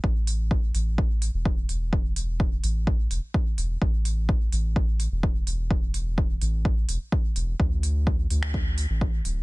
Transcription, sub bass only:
X:1
M:4/4
L:1/16
Q:1/4=127
K:Ddor
V:1 name="Sub bass" clef=bass
A,,,6 A,,,4- A,,, E,,,3 E,,,2- | E,,,6 A,,,4 E,,, z3 E,,,2 | A,,,6 A,,,4- A,,, E,,,3 E,,,2- | E,,,6 A,,,4 E,,, z3 E,,,2 |
D,,6 D,,4- D,, A,,,3 D,,,2 |]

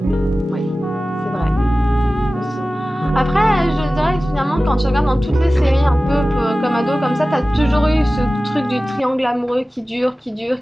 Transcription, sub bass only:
X:1
M:4/4
L:1/16
Q:"Swing 16ths" 1/4=80
K:F#
V:1 name="Sub bass" clef=bass
F,,,2 z4 z G,,, A,,,3 F,,, z4 | D,,,6- D,,, z G,,,4 C,,4 | F,,,2 z4 z G,,, A,,,3 F,,, z4 |]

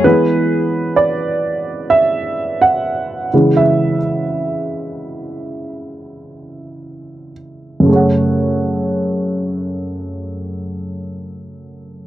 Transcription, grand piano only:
X:1
M:4/4
L:1/16
Q:1/4=59
K:F#m
V:1 name="Grand piano"
B4 d4 e3 f4 e- | e12- e2 z2 | z16 |]
V:2 name="Grand piano" clef=bass
[E,G,B,]12- [E,G,B,]2 [C,E,G,]2 | z16 | [F,,C,A,Gcf]16 |]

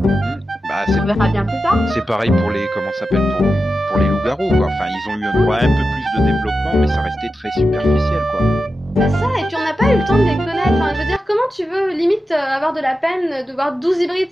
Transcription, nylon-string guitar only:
X:1
M:4/4
L:1/8
Q:1/4=108
K:Gm
V:1 name="Nylon-string guitar"
[D,G,B,DG] z2 [D,G,B,DG] [E,A,C] z [E,A,C] z | [F,G,CG] z2 [F,G,CG] [D,G,B,DG] z [D,G,B,DG] z | [D,A,D^F] z2 [D,A,DF] [^C,=E,A,^CG] z [C,E,A,CG] z | [D,A,D^F] z2 [D,A,DF] [D,A,DF] z [D,A,DF] z |
[D,G,B,DA] z2 [D,G,B,DA] [E,A,C] z [E,A,C] z |]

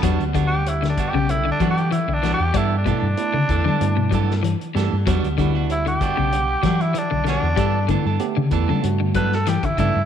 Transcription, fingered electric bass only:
X:1
M:4/4
L:1/16
Q:"Swing 16ths" 1/4=95
K:Edor
V:1 name="Fingered electric bass" clef=bass
E,, D,,6 B,,,3 E,3 B,,,2 E,, | G,,3 G,, z C, E,, G, G,,6 G,, G,, | E,, D,,6 B,,,3 E,3 B,,,2 E,, | G,,3 G,, z C, E,, G, G,,6 G,, G,, |]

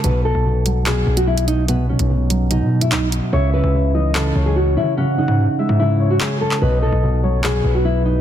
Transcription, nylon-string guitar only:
X:1
M:4/4
L:1/16
Q:1/4=146
K:Bmix
V:1 name="Nylon-string guitar"
B2 A6 G3 F E2 D2 | B,2 C6 D3 E D2 z2 | c2 B6 A3 G F2 E2 | C2 D6 E3 F G2 A2 |
B2 A6 G3 F E2 D2 |]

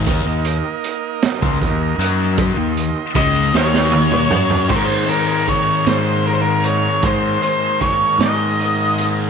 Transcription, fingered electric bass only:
X:1
M:6/8
L:1/16
Q:3/8=52
K:Ebmix
V:1 name="Fingered electric bass" clef=bass
E,, E,,2 z4 D,, E,,2 _G,,2- | _G,, E,,2 z D,,2 E,,4 G,,2 | [K:Ab] A,,2 z4 A,,6 | A,,2 z4 A,,6 |]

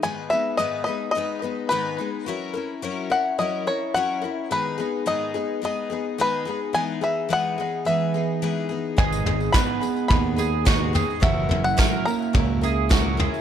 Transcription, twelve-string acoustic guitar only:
X:1
M:4/4
L:1/8
Q:1/4=107
K:G#m
V:1 name="Twelve-string acoustic guitar"
[G,,D,G,B,DB] [G,B,DB] [G,,D,G,B,DB] [G,B,DB] [G,B,DB] [G,B,DB] [G,,D,G,B,DB] [G,B,DB] | [F,CEA] [CEA] [F,CEA] [CEA] [F,CEA] [CEA] [F,CEA] [CEA] | [G,,D,G,B,DG] [G,B,DG] [G,,D,G,B,DG] [G,B,DG] [G,B,DG] [G,B,DG] [G,,D,G,B,DG] [G,B,DG] | [E,G,B,DG] [B,DG] [E,G,B,DG] [B,DG] [G,B,DG] [B,DG] [E,G,B,DG] [B,DG] |
[G,,D,G,B,DG] [G,B,DG] [G,,D,G,B,DG] [G,B,DG] [G,B,DG] [G,B,DG] [G,,D,G,B,DG] [G,B,DG] | [F,CEA] [CEA] [F,CEA] [CEA] [F,CEA] [CEA] [F,CEA] [CEA] |]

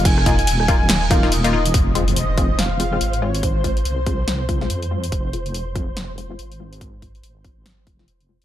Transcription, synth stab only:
X:1
M:4/4
L:1/16
Q:"Swing 16ths" 1/4=142
K:Fm
V:1 name="Synth stab"
z2 [B,EF] z3 [B,EF] z3 [B,EF] [B,EF] z [B,EF] [B,EF] z | z2 [A,CF] z3 [A,CF] z3 [A,CF] [A,CF] z2 [A,CF] z | z2 [A,CF] z3 [A,CF] z3 [A,CF] [A,CF] z2 [A,CF] z | z2 [A,CF] z3 [A,CF] z3 [A,CF] [A,CF] z2 [A,CF] z |
z2 [A,CF] z3 [A,CF] z3 [A,CF] [A,CF] z2 [A,CF] z |]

